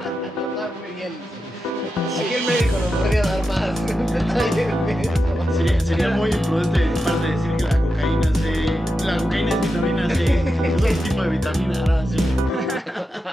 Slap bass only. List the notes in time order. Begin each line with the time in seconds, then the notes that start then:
3.56 A1
4.20 A1
4.39 A1
5.99 C2
6.31 A1
6.75 A1
6.96 A1
8.67 A1
9.31 A1
9.51 A1
11.10 C2
11.42 E2
11.54 C2
11.98 B1